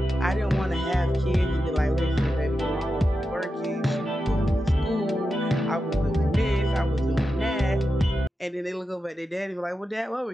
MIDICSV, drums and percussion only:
0, 0, Header, 1, 2, 480
1, 0, Start_track
1, 0, Tempo, 833333
1, 1737, Time_signature, 4, 2, 24, 8
1, 4766, End_track
2, 0, Start_track
2, 0, Title_t, "Drums"
2, 55, Note_on_c, 9, 42, 76
2, 113, Note_off_c, 9, 42, 0
2, 180, Note_on_c, 9, 42, 53
2, 238, Note_off_c, 9, 42, 0
2, 294, Note_on_c, 9, 38, 113
2, 294, Note_on_c, 9, 42, 78
2, 351, Note_off_c, 9, 38, 0
2, 351, Note_off_c, 9, 42, 0
2, 534, Note_on_c, 9, 42, 80
2, 592, Note_off_c, 9, 42, 0
2, 661, Note_on_c, 9, 42, 52
2, 718, Note_off_c, 9, 42, 0
2, 774, Note_on_c, 9, 42, 78
2, 775, Note_on_c, 9, 36, 110
2, 831, Note_off_c, 9, 42, 0
2, 832, Note_off_c, 9, 36, 0
2, 1013, Note_on_c, 9, 42, 78
2, 1071, Note_off_c, 9, 42, 0
2, 1139, Note_on_c, 9, 42, 54
2, 1197, Note_off_c, 9, 42, 0
2, 1253, Note_on_c, 9, 38, 115
2, 1253, Note_on_c, 9, 42, 79
2, 1310, Note_off_c, 9, 38, 0
2, 1310, Note_off_c, 9, 42, 0
2, 1493, Note_on_c, 9, 42, 75
2, 1551, Note_off_c, 9, 42, 0
2, 1620, Note_on_c, 9, 42, 52
2, 1677, Note_off_c, 9, 42, 0
2, 1733, Note_on_c, 9, 42, 79
2, 1734, Note_on_c, 9, 36, 117
2, 1790, Note_off_c, 9, 42, 0
2, 1792, Note_off_c, 9, 36, 0
2, 1860, Note_on_c, 9, 42, 37
2, 1917, Note_off_c, 9, 42, 0
2, 1973, Note_on_c, 9, 42, 76
2, 2031, Note_off_c, 9, 42, 0
2, 2099, Note_on_c, 9, 42, 53
2, 2156, Note_off_c, 9, 42, 0
2, 2213, Note_on_c, 9, 38, 117
2, 2213, Note_on_c, 9, 42, 79
2, 2270, Note_off_c, 9, 38, 0
2, 2270, Note_off_c, 9, 42, 0
2, 2453, Note_on_c, 9, 42, 79
2, 2511, Note_off_c, 9, 42, 0
2, 2578, Note_on_c, 9, 42, 52
2, 2580, Note_on_c, 9, 36, 61
2, 2636, Note_off_c, 9, 42, 0
2, 2637, Note_off_c, 9, 36, 0
2, 2692, Note_on_c, 9, 42, 79
2, 2694, Note_on_c, 9, 36, 118
2, 2750, Note_off_c, 9, 42, 0
2, 2751, Note_off_c, 9, 36, 0
2, 2932, Note_on_c, 9, 42, 82
2, 2990, Note_off_c, 9, 42, 0
2, 3058, Note_on_c, 9, 42, 53
2, 3116, Note_off_c, 9, 42, 0
2, 3173, Note_on_c, 9, 38, 122
2, 3173, Note_on_c, 9, 42, 81
2, 3231, Note_off_c, 9, 38, 0
2, 3231, Note_off_c, 9, 42, 0
2, 3412, Note_on_c, 9, 42, 79
2, 3470, Note_off_c, 9, 42, 0
2, 3539, Note_on_c, 9, 42, 52
2, 3597, Note_off_c, 9, 42, 0
2, 3653, Note_on_c, 9, 42, 77
2, 3654, Note_on_c, 9, 36, 118
2, 3711, Note_off_c, 9, 36, 0
2, 3711, Note_off_c, 9, 42, 0
2, 3779, Note_on_c, 9, 42, 36
2, 3837, Note_off_c, 9, 42, 0
2, 3893, Note_on_c, 9, 42, 77
2, 3951, Note_off_c, 9, 42, 0
2, 4019, Note_on_c, 9, 42, 53
2, 4077, Note_off_c, 9, 42, 0
2, 4133, Note_on_c, 9, 38, 118
2, 4133, Note_on_c, 9, 42, 77
2, 4191, Note_off_c, 9, 38, 0
2, 4191, Note_off_c, 9, 42, 0
2, 4374, Note_on_c, 9, 42, 75
2, 4431, Note_off_c, 9, 42, 0
2, 4499, Note_on_c, 9, 42, 51
2, 4557, Note_off_c, 9, 42, 0
2, 4613, Note_on_c, 9, 42, 79
2, 4614, Note_on_c, 9, 36, 118
2, 4671, Note_off_c, 9, 36, 0
2, 4671, Note_off_c, 9, 42, 0
2, 4766, End_track
0, 0, End_of_file